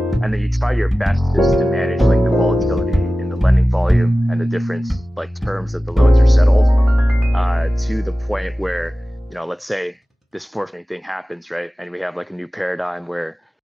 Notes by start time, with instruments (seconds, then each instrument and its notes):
Already playing: upright piano C5
0.13 upright bass A#1
0.91 upright bass G#1
1.06 upright bass F1
1.38 upright piano C3 G3 F4 A#4 C#5
1.52 upright bass F2
1.99 upright bass A#1, upright piano F#3 B3 E4 A4 C#5
2.31 upright piano F3 A#3 D#4 G#4 C5
2.61 upright bass C#2
2.77 upright bass F2
2.93 upright bass F2
3.41 upright bass B1
3.90 upright bass A#2
4.90 upright bass F2
5.42 upright bass A1
5.96 upright bass A#1, upright piano A#2 A#3 C4 C#4 G#4
6.53 upright piano D#5
6.61 upright piano G5
6.69 upright piano A#5
6.78 upright piano C#6
6.87 upright piano F6
6.98 upright piano G#6
7.10 upright piano C7
7.22 upright piano D#7